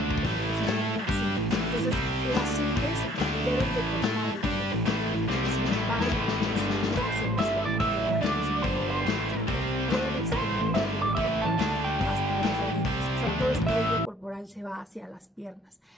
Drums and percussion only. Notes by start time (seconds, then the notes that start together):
0.11 kick
0.18 kick
0.24 kick, open hi-hat
0.62 snare
0.67 snare, open hi-hat
1.09 kick, open hi-hat
1.50 snare, open hi-hat
1.93 kick, open hi-hat
2.30 snare
2.35 snare, open hi-hat
2.77 kick, open hi-hat
3.14 snare
3.19 snare, open hi-hat
3.60 kick, open hi-hat
4.02 snare, open hi-hat
4.44 kick, open hi-hat
4.86 snare, open hi-hat
5.30 snare
5.43 snare
5.64 snare
5.71 snare
6.00 snare
6.07 snare
6.12 kick
6.28 snare
6.41 snare
6.56 snare
6.69 snare
6.83 snare
6.91 snare
6.96 kick, open hi-hat
7.38 snare, open hi-hat
7.80 kick, open hi-hat
8.22 snare, open hi-hat
8.64 kick, open hi-hat
9.06 snare, open hi-hat
9.48 kick, open hi-hat
9.90 snare, open hi-hat
10.32 kick, open hi-hat
10.74 snare, open hi-hat
11.17 kick, open hi-hat
11.59 snare, open hi-hat
12.01 kick, open hi-hat
12.43 snare, open hi-hat
12.85 kick, open hi-hat
13.27 high tom
13.41 kick
13.55 kick
13.62 kick
13.68 kick, open hi-hat